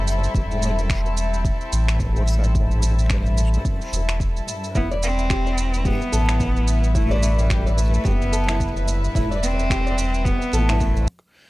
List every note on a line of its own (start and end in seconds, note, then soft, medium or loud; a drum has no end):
0.00 0.28 F#1 medium
0.00 4.71 G3 medium
0.00 4.71 C4 medium
0.00 4.71 E4 medium
0.00 4.71 A4 medium
0.00 4.71 E5 medium
0.07 shaker medium
0.24 shaker soft
0.35 1.51 E1 medium
0.35 kick loud
0.35 shaker soft
0.51 shaker soft
0.62 shaker medium
0.79 shaker soft
0.90 finger snap medium
0.90 kick loud
0.90 shaker soft
1.06 shaker soft
1.17 shaker medium
1.34 shaker soft
1.45 kick medium
1.45 shaker soft
1.61 shaker soft
1.72 3.58 A1 loud
1.72 shaker medium
1.89 finger snap medium
1.89 shaker soft
2.00 kick medium
2.00 shaker soft
2.16 shaker soft
2.28 shaker medium
2.44 shaker soft
2.55 kick medium
2.55 shaker soft
2.71 shaker soft
2.82 shaker medium
2.99 shaker soft
3.10 finger snap medium
3.10 kick medium
3.10 shaker soft
3.26 shaker soft
3.37 shaker medium
3.54 shaker soft
3.65 kick medium
3.65 shaker soft
3.81 shaker soft
3.92 4.41 E1 loud
3.92 shaker medium
4.09 finger snap medium
4.09 shaker soft
4.20 kick loud
4.20 shaker soft
4.37 shaker soft
4.48 shaker medium
4.64 shaker soft
4.74 5.92 E1 medium
4.74 11.08 G3 medium
4.74 4.88 B3 loud
4.74 11.08 E4 medium
4.74 4.90 E4 medium
4.74 11.08 B4 medium
4.74 11.08 E5 medium
4.74 kick loud
4.74 shaker soft
4.91 5.29 D5 medium
4.91 shaker soft
5.03 5.88 C4 loud
5.03 shaker medium
5.19 shaker soft
5.30 5.44 G4 medium
5.30 finger snap medium
5.30 kick loud
5.30 shaker soft
5.46 5.57 D5 medium
5.46 shaker soft
5.58 shaker medium
5.74 shaker soft
5.85 6.95 B3 loud
5.85 6.00 G4 medium
5.85 kick medium
5.85 shaker soft
6.02 shaker soft
6.12 7.98 A1 loud
6.12 6.27 A4 medium
6.12 shaker medium
6.28 6.82 E4 medium
6.28 finger snap medium
6.28 shaker soft
6.40 kick loud
6.40 shaker soft
6.56 shaker soft
6.68 shaker medium
6.84 shaker soft
6.95 7.41 A3 loud
6.95 7.10 E4 medium
6.95 kick loud
6.95 shaker soft
7.11 7.49 D5 loud
7.11 shaker soft
7.23 shaker medium
7.39 7.77 G3 medium
7.39 shaker soft
7.50 7.64 G4 medium
7.50 finger snap medium
7.50 kick loud
7.50 shaker soft
7.66 7.77 D5 medium
7.66 shaker soft
7.77 8.07 A3 medium
7.77 shaker medium
7.94 shaker soft
8.05 9.08 F#1 medium
8.05 8.88 B3 medium
8.05 8.20 G4 medium
8.05 kick loud
8.05 shaker soft
8.22 shaker soft
8.32 8.47 A4 medium
8.32 shaker medium
8.49 9.02 E4 medium
8.49 finger snap medium
8.49 shaker soft
8.60 kick loud
8.60 shaker soft
8.77 shaker soft
8.88 shaker medium
9.04 shaker soft
9.15 10.32 E1 medium
9.15 9.31 E4 medium
9.15 kick loud
9.15 shaker soft
9.31 9.69 D5 medium
9.31 shaker soft
9.42 10.26 C4 loud
9.42 shaker medium
9.59 shaker soft
9.70 9.85 G4 loud
9.70 finger snap medium
9.70 kick loud
9.70 shaker soft
9.87 9.97 D5 medium
9.87 shaker soft
9.98 shaker medium
10.14 shaker soft
10.24 10.81 B3 loud
10.24 10.41 G4 medium
10.24 kick loud
10.24 shaker soft
10.42 shaker soft
10.53 11.08 A1 loud
10.53 10.68 A4 medium
10.53 shaker medium
10.69 11.08 E4 medium
10.69 finger snap medium
10.69 shaker soft
10.80 11.08 A3 medium
10.80 kick loud
10.80 shaker soft
10.97 shaker soft